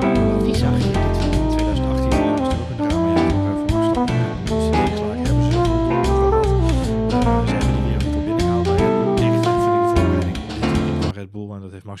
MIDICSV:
0, 0, Header, 1, 6, 480
1, 0, Start_track
1, 0, Tempo, 392670
1, 1147, Time_signature, 4, 2, 24, 8
1, 13577, End_track
2, 0, Start_track
2, 0, Title_t, "Trombone"
2, 0, Program_c, 0, 57
2, 0, Note_on_c, 0, 60, 82
2, 225, Note_on_c, 0, 57, 66
2, 243, Note_off_c, 0, 60, 0
2, 706, Note_on_c, 0, 59, 77
2, 724, Note_off_c, 0, 57, 0
2, 1000, Note_off_c, 0, 59, 0
2, 1009, Note_on_c, 0, 55, 62
2, 1150, Note_off_c, 0, 55, 0
2, 1493, Note_on_c, 0, 62, 71
2, 1666, Note_on_c, 0, 63, 82
2, 1684, Note_off_c, 0, 62, 0
2, 2144, Note_on_c, 0, 60, 77
2, 2162, Note_off_c, 0, 63, 0
2, 2622, Note_on_c, 0, 62, 90
2, 2640, Note_off_c, 0, 60, 0
2, 2928, Note_on_c, 0, 60, 87
2, 2947, Note_off_c, 0, 62, 0
2, 3080, Note_off_c, 0, 60, 0
2, 3410, Note_on_c, 0, 62, 76
2, 3582, Note_on_c, 0, 64, 86
2, 3600, Note_off_c, 0, 62, 0
2, 4065, Note_on_c, 0, 62, 77
2, 4083, Note_off_c, 0, 64, 0
2, 4542, Note_on_c, 0, 64, 93
2, 4561, Note_off_c, 0, 62, 0
2, 4837, Note_off_c, 0, 64, 0
2, 4849, Note_on_c, 0, 59, 88
2, 4939, Note_off_c, 0, 59, 0
2, 5495, Note_on_c, 0, 57, 72
2, 5772, Note_off_c, 0, 57, 0
2, 5811, Note_on_c, 0, 55, 74
2, 5989, Note_on_c, 0, 56, 66
2, 6007, Note_off_c, 0, 55, 0
2, 6292, Note_on_c, 0, 59, 75
2, 6311, Note_off_c, 0, 56, 0
2, 6469, Note_on_c, 0, 62, 74
2, 6487, Note_off_c, 0, 59, 0
2, 6769, Note_on_c, 0, 65, 100
2, 6787, Note_off_c, 0, 62, 0
2, 6933, Note_on_c, 0, 64, 84
2, 6952, Note_off_c, 0, 65, 0
2, 7247, Note_on_c, 0, 65, 80
2, 7266, Note_off_c, 0, 64, 0
2, 7415, Note_on_c, 0, 67, 90
2, 7433, Note_off_c, 0, 65, 0
2, 7712, Note_off_c, 0, 67, 0
2, 7727, Note_on_c, 0, 69, 104
2, 7895, Note_on_c, 0, 67, 84
2, 7913, Note_off_c, 0, 69, 0
2, 8066, Note_on_c, 0, 64, 79
2, 8084, Note_off_c, 0, 67, 0
2, 8224, Note_on_c, 0, 60, 72
2, 8242, Note_off_c, 0, 64, 0
2, 8376, Note_on_c, 0, 57, 70
2, 8394, Note_off_c, 0, 60, 0
2, 8672, Note_off_c, 0, 57, 0
2, 8702, Note_on_c, 0, 59, 97
2, 8834, Note_off_c, 0, 59, 0
2, 8867, Note_on_c, 0, 58, 89
2, 9041, Note_off_c, 0, 58, 0
2, 9819, Note_on_c, 0, 62, 71
2, 10119, Note_on_c, 0, 64, 81
2, 10138, Note_off_c, 0, 62, 0
2, 10277, Note_on_c, 0, 65, 75
2, 10296, Note_off_c, 0, 64, 0
2, 10576, Note_off_c, 0, 65, 0
2, 10583, Note_on_c, 0, 67, 94
2, 10758, Note_on_c, 0, 69, 102
2, 10776, Note_off_c, 0, 67, 0
2, 11063, Note_off_c, 0, 69, 0
2, 11072, Note_on_c, 0, 67, 84
2, 11251, Note_on_c, 0, 64, 77
2, 11269, Note_off_c, 0, 67, 0
2, 11550, Note_off_c, 0, 64, 0
2, 11562, Note_on_c, 0, 65, 100
2, 12626, Note_off_c, 0, 65, 0
2, 13577, End_track
3, 0, Start_track
3, 0, Title_t, "Hollow-body jazz guitar"
3, 0, Program_c, 1, 26
3, 25, Note_on_c, 1, 55, 73
3, 28, Note_on_c, 1, 59, 63
3, 40, Note_on_c, 1, 64, 66
3, 636, Note_off_c, 1, 55, 0
3, 637, Note_off_c, 1, 59, 0
3, 643, Note_off_c, 1, 64, 0
3, 1154, Note_on_c, 1, 53, 50
3, 1156, Note_on_c, 1, 57, 51
3, 1163, Note_on_c, 1, 63, 54
3, 1169, Note_on_c, 1, 67, 55
3, 1881, Note_off_c, 1, 53, 0
3, 1882, Note_off_c, 1, 57, 0
3, 1886, Note_off_c, 1, 63, 0
3, 1889, Note_off_c, 1, 67, 0
3, 2582, Note_on_c, 1, 53, 52
3, 2589, Note_on_c, 1, 57, 59
3, 2591, Note_on_c, 1, 63, 65
3, 2593, Note_on_c, 1, 67, 59
3, 2866, Note_off_c, 1, 53, 0
3, 2870, Note_off_c, 1, 57, 0
3, 2871, Note_off_c, 1, 63, 0
3, 2872, Note_off_c, 1, 67, 0
3, 3858, Note_on_c, 1, 52, 68
3, 3863, Note_on_c, 1, 62, 67
3, 3865, Note_on_c, 1, 59, 63
3, 3870, Note_on_c, 1, 67, 78
3, 4008, Note_off_c, 1, 52, 0
3, 4010, Note_off_c, 1, 62, 0
3, 4011, Note_off_c, 1, 59, 0
3, 4014, Note_off_c, 1, 67, 0
3, 4996, Note_on_c, 1, 53, 56
3, 4998, Note_on_c, 1, 57, 50
3, 5002, Note_on_c, 1, 62, 52
3, 5272, Note_off_c, 1, 53, 0
3, 5273, Note_off_c, 1, 57, 0
3, 5276, Note_off_c, 1, 62, 0
3, 5778, Note_on_c, 1, 52, 64
3, 5783, Note_on_c, 1, 59, 59
3, 5787, Note_on_c, 1, 62, 65
3, 5795, Note_on_c, 1, 68, 69
3, 5927, Note_off_c, 1, 52, 0
3, 5929, Note_off_c, 1, 59, 0
3, 5931, Note_off_c, 1, 62, 0
3, 5935, Note_off_c, 1, 68, 0
3, 7213, Note_on_c, 1, 57, 50
3, 7216, Note_on_c, 1, 60, 50
3, 7221, Note_on_c, 1, 67, 51
3, 7230, Note_on_c, 1, 71, 57
3, 7827, Note_off_c, 1, 57, 0
3, 7828, Note_off_c, 1, 60, 0
3, 7830, Note_off_c, 1, 67, 0
3, 7835, Note_off_c, 1, 71, 0
3, 9134, Note_on_c, 1, 56, 63
3, 9144, Note_on_c, 1, 60, 70
3, 9152, Note_on_c, 1, 62, 67
3, 9747, Note_off_c, 1, 56, 0
3, 9752, Note_off_c, 1, 60, 0
3, 9755, Note_off_c, 1, 62, 0
3, 10730, Note_on_c, 1, 55, 57
3, 10742, Note_on_c, 1, 59, 56
3, 10744, Note_on_c, 1, 64, 67
3, 11466, Note_off_c, 1, 55, 0
3, 11472, Note_off_c, 1, 59, 0
3, 11473, Note_off_c, 1, 64, 0
3, 12169, Note_on_c, 1, 55, 62
3, 12182, Note_on_c, 1, 61, 70
3, 12187, Note_on_c, 1, 65, 71
3, 12457, Note_off_c, 1, 55, 0
3, 12464, Note_off_c, 1, 61, 0
3, 12467, Note_off_c, 1, 65, 0
3, 12983, Note_on_c, 1, 50, 62
3, 12989, Note_on_c, 1, 57, 69
3, 12992, Note_on_c, 1, 60, 71
3, 12996, Note_on_c, 1, 65, 72
3, 13577, Note_off_c, 1, 50, 0
3, 13577, Note_off_c, 1, 57, 0
3, 13577, Note_off_c, 1, 60, 0
3, 13577, Note_off_c, 1, 65, 0
3, 13577, End_track
4, 0, Start_track
4, 0, Title_t, "Upright bass"
4, 0, Program_c, 2, 32
4, 178, Note_on_c, 2, 31, 76
4, 648, Note_off_c, 2, 31, 0
4, 660, Note_on_c, 2, 28, 85
4, 1129, Note_off_c, 2, 28, 0
4, 1139, Note_on_c, 2, 29, 68
4, 1608, Note_off_c, 2, 29, 0
4, 1621, Note_on_c, 2, 33, 89
4, 2089, Note_off_c, 2, 33, 0
4, 2102, Note_on_c, 2, 36, 76
4, 2569, Note_off_c, 2, 36, 0
4, 2584, Note_on_c, 2, 38, 83
4, 3050, Note_off_c, 2, 38, 0
4, 3060, Note_on_c, 2, 40, 77
4, 3355, Note_off_c, 2, 40, 0
4, 3542, Note_on_c, 2, 41, 82
4, 4009, Note_off_c, 2, 41, 0
4, 4024, Note_on_c, 2, 43, 68
4, 4316, Note_off_c, 2, 43, 0
4, 4503, Note_on_c, 2, 45, 84
4, 4795, Note_off_c, 2, 45, 0
4, 4976, Note_on_c, 2, 47, 81
4, 5140, Note_off_c, 2, 47, 0
4, 5140, Note_on_c, 2, 45, 51
4, 5286, Note_off_c, 2, 45, 0
4, 5293, Note_on_c, 2, 41, 65
4, 5440, Note_off_c, 2, 41, 0
4, 5447, Note_on_c, 2, 39, 86
4, 5920, Note_off_c, 2, 39, 0
4, 5927, Note_on_c, 2, 40, 74
4, 6400, Note_off_c, 2, 40, 0
4, 6413, Note_on_c, 2, 35, 88
4, 6883, Note_off_c, 2, 35, 0
4, 6899, Note_on_c, 2, 33, 81
4, 7192, Note_off_c, 2, 33, 0
4, 7370, Note_on_c, 2, 36, 86
4, 7841, Note_off_c, 2, 36, 0
4, 7857, Note_on_c, 2, 35, 73
4, 8324, Note_off_c, 2, 35, 0
4, 8337, Note_on_c, 2, 33, 79
4, 8804, Note_off_c, 2, 33, 0
4, 8816, Note_on_c, 2, 34, 76
4, 9284, Note_off_c, 2, 34, 0
4, 9299, Note_on_c, 2, 36, 90
4, 9765, Note_off_c, 2, 36, 0
4, 9775, Note_on_c, 2, 38, 82
4, 10069, Note_off_c, 2, 38, 0
4, 10250, Note_on_c, 2, 41, 96
4, 10714, Note_off_c, 2, 41, 0
4, 10722, Note_on_c, 2, 48, 75
4, 11196, Note_off_c, 2, 48, 0
4, 11207, Note_on_c, 2, 46, 92
4, 11679, Note_off_c, 2, 46, 0
4, 11689, Note_on_c, 2, 45, 68
4, 12161, Note_off_c, 2, 45, 0
4, 12168, Note_on_c, 2, 41, 90
4, 12640, Note_off_c, 2, 41, 0
4, 12645, Note_on_c, 2, 38, 80
4, 13119, Note_off_c, 2, 38, 0
4, 13127, Note_on_c, 2, 40, 96
4, 13577, Note_off_c, 2, 40, 0
4, 13577, End_track
5, 0, Start_track
5, 0, Title_t, "Muted upright bass strokes"
5, 15, Note_on_c, 9, 29, 38
5, 137, Note_off_c, 9, 29, 0
5, 3374, Note_on_c, 9, 29, 36
5, 3496, Note_off_c, 9, 29, 0
5, 4334, Note_on_c, 9, 29, 39
5, 4457, Note_off_c, 9, 29, 0
5, 4820, Note_on_c, 9, 29, 39
5, 4942, Note_off_c, 9, 29, 0
5, 7216, Note_on_c, 9, 29, 37
5, 7338, Note_off_c, 9, 29, 0
5, 10089, Note_on_c, 9, 29, 42
5, 10212, Note_off_c, 9, 29, 0
5, 13577, End_track
6, 0, Start_track
6, 0, Title_t, "Drums"
6, 18, Note_on_c, 9, 51, 40
6, 140, Note_off_c, 9, 51, 0
6, 186, Note_on_c, 9, 51, 49
6, 308, Note_off_c, 9, 51, 0
6, 661, Note_on_c, 9, 44, 45
6, 661, Note_on_c, 9, 51, 63
6, 783, Note_off_c, 9, 44, 0
6, 783, Note_off_c, 9, 51, 0
6, 981, Note_on_c, 9, 51, 41
6, 982, Note_on_c, 9, 38, 50
6, 1103, Note_off_c, 9, 51, 0
6, 1104, Note_off_c, 9, 38, 0
6, 1151, Note_on_c, 9, 51, 55
6, 1273, Note_off_c, 9, 51, 0
6, 1464, Note_on_c, 9, 51, 41
6, 1466, Note_on_c, 9, 38, 54
6, 1587, Note_off_c, 9, 51, 0
6, 1588, Note_off_c, 9, 38, 0
6, 1622, Note_on_c, 9, 44, 48
6, 1622, Note_on_c, 9, 51, 56
6, 1744, Note_off_c, 9, 44, 0
6, 1744, Note_off_c, 9, 51, 0
6, 1940, Note_on_c, 9, 51, 64
6, 2063, Note_off_c, 9, 51, 0
6, 2583, Note_on_c, 9, 44, 59
6, 2583, Note_on_c, 9, 51, 62
6, 2705, Note_off_c, 9, 44, 0
6, 2705, Note_off_c, 9, 51, 0
6, 2901, Note_on_c, 9, 51, 43
6, 3023, Note_off_c, 9, 51, 0
6, 3067, Note_on_c, 9, 51, 52
6, 3189, Note_off_c, 9, 51, 0
6, 3544, Note_on_c, 9, 44, 48
6, 3544, Note_on_c, 9, 51, 54
6, 3666, Note_off_c, 9, 44, 0
6, 3666, Note_off_c, 9, 51, 0
6, 3861, Note_on_c, 9, 38, 52
6, 3984, Note_off_c, 9, 38, 0
6, 4029, Note_on_c, 9, 51, 53
6, 4151, Note_off_c, 9, 51, 0
6, 4506, Note_on_c, 9, 44, 50
6, 4506, Note_on_c, 9, 51, 54
6, 4628, Note_off_c, 9, 44, 0
6, 4628, Note_off_c, 9, 51, 0
6, 4822, Note_on_c, 9, 51, 42
6, 4944, Note_off_c, 9, 51, 0
6, 4984, Note_on_c, 9, 51, 61
6, 5106, Note_off_c, 9, 51, 0
6, 5464, Note_on_c, 9, 44, 46
6, 5464, Note_on_c, 9, 51, 59
6, 5586, Note_off_c, 9, 44, 0
6, 5586, Note_off_c, 9, 51, 0
6, 5782, Note_on_c, 9, 51, 41
6, 5783, Note_on_c, 9, 38, 42
6, 5904, Note_off_c, 9, 51, 0
6, 5905, Note_off_c, 9, 38, 0
6, 5947, Note_on_c, 9, 51, 51
6, 6069, Note_off_c, 9, 51, 0
6, 6421, Note_on_c, 9, 44, 55
6, 6421, Note_on_c, 9, 51, 60
6, 6543, Note_off_c, 9, 44, 0
6, 6543, Note_off_c, 9, 51, 0
6, 6736, Note_on_c, 9, 51, 46
6, 6737, Note_on_c, 9, 38, 38
6, 6858, Note_off_c, 9, 51, 0
6, 6859, Note_off_c, 9, 38, 0
6, 6903, Note_on_c, 9, 51, 58
6, 7025, Note_off_c, 9, 51, 0
6, 7384, Note_on_c, 9, 44, 59
6, 7384, Note_on_c, 9, 51, 61
6, 7506, Note_off_c, 9, 44, 0
6, 7506, Note_off_c, 9, 51, 0
6, 7865, Note_on_c, 9, 51, 54
6, 7987, Note_off_c, 9, 51, 0
6, 8177, Note_on_c, 9, 51, 62
6, 8299, Note_off_c, 9, 51, 0
6, 8349, Note_on_c, 9, 44, 53
6, 8471, Note_off_c, 9, 44, 0
6, 8661, Note_on_c, 9, 38, 33
6, 8783, Note_off_c, 9, 38, 0
6, 8820, Note_on_c, 9, 51, 62
6, 8942, Note_off_c, 9, 51, 0
6, 9301, Note_on_c, 9, 44, 58
6, 9301, Note_on_c, 9, 51, 64
6, 9423, Note_off_c, 9, 44, 0
6, 9423, Note_off_c, 9, 51, 0
6, 9782, Note_on_c, 9, 51, 63
6, 9904, Note_off_c, 9, 51, 0
6, 10259, Note_on_c, 9, 44, 51
6, 10259, Note_on_c, 9, 51, 66
6, 10381, Note_off_c, 9, 44, 0
6, 10381, Note_off_c, 9, 51, 0
6, 10572, Note_on_c, 9, 51, 46
6, 10573, Note_on_c, 9, 38, 33
6, 10694, Note_off_c, 9, 51, 0
6, 10696, Note_off_c, 9, 38, 0
6, 10735, Note_on_c, 9, 51, 61
6, 10857, Note_off_c, 9, 51, 0
6, 11212, Note_on_c, 9, 44, 54
6, 11212, Note_on_c, 9, 51, 71
6, 11335, Note_off_c, 9, 44, 0
6, 11335, Note_off_c, 9, 51, 0
6, 11529, Note_on_c, 9, 51, 71
6, 11530, Note_on_c, 9, 38, 49
6, 11651, Note_off_c, 9, 51, 0
6, 11653, Note_off_c, 9, 38, 0
6, 12178, Note_on_c, 9, 44, 56
6, 12178, Note_on_c, 9, 51, 62
6, 12300, Note_off_c, 9, 44, 0
6, 12300, Note_off_c, 9, 51, 0
6, 12488, Note_on_c, 9, 51, 44
6, 12610, Note_off_c, 9, 51, 0
6, 12651, Note_on_c, 9, 51, 57
6, 12773, Note_off_c, 9, 51, 0
6, 12818, Note_on_c, 9, 38, 28
6, 12941, Note_off_c, 9, 38, 0
6, 12975, Note_on_c, 9, 38, 45
6, 13098, Note_off_c, 9, 38, 0
6, 13139, Note_on_c, 9, 44, 49
6, 13139, Note_on_c, 9, 51, 66
6, 13261, Note_off_c, 9, 44, 0
6, 13261, Note_off_c, 9, 51, 0
6, 13455, Note_on_c, 9, 38, 52
6, 13577, Note_off_c, 9, 38, 0
6, 13577, End_track
0, 0, End_of_file